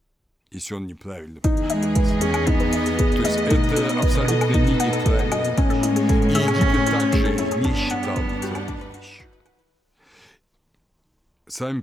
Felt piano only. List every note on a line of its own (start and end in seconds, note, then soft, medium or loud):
1.44 1.69 D#4 medium
1.96 2.20 B4 medium
2.21 2.46 G#4 medium
2.47 2.62 D#4 medium
2.99 3.24 G#4 medium
3.24 3.49 D#5 medium
3.50 3.75 D#4 medium
4.02 4.27 B4 medium
4.28 4.53 A4 medium
4.54 4.69 D#4 medium
5.06 5.31 A4 medium
5.32 5.56 D#5 medium
5.58 5.83 C#4 medium
6.10 6.34 A4 medium
6.35 6.60 G#4 medium
6.61 6.76 C#4 medium
7.13 7.38 G#4 medium
7.39 7.64 C#5 medium
7.65 7.89 D4 medium
8.17 8.41 B4 medium
8.43 8.67 G4 medium
8.68 8.83 D4 medium
9.20 9.44 F#4 medium
9.45 9.60 B4 loud